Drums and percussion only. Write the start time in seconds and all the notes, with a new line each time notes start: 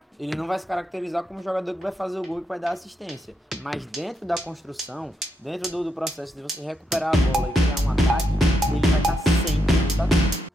0.32 kick
0.54 closed hi-hat
0.96 closed hi-hat
1.39 closed hi-hat
1.81 closed hi-hat
2.24 closed hi-hat
2.66 closed hi-hat
3.09 closed hi-hat
3.51 kick, closed hi-hat
3.73 kick
3.94 closed hi-hat
4.37 closed hi-hat
4.79 closed hi-hat
5.22 closed hi-hat
5.64 closed hi-hat
6.07 closed hi-hat
6.49 closed hi-hat
6.92 kick, closed hi-hat
7.13 kick, snare
7.35 closed hi-hat, low woodblock
7.56 kick, snare
7.77 closed hi-hat
7.98 kick, snare
8.10 low woodblock
8.20 closed hi-hat
8.41 kick, snare
8.62 closed hi-hat, low woodblock
8.83 kick, snare
9.05 closed hi-hat, low woodblock
9.26 kick, snare
9.47 closed hi-hat
9.69 kick, snare
9.90 closed hi-hat
10.11 kick, snare
10.32 closed hi-hat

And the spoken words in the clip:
Ele não vai se caracterizar como jogador que vai fazer o gol e que vai dar assistência, mas dentro da construção, dentro do, do processo de você recuperar a bola e criar um ataque, ele vai estar tá sempre muito ativo.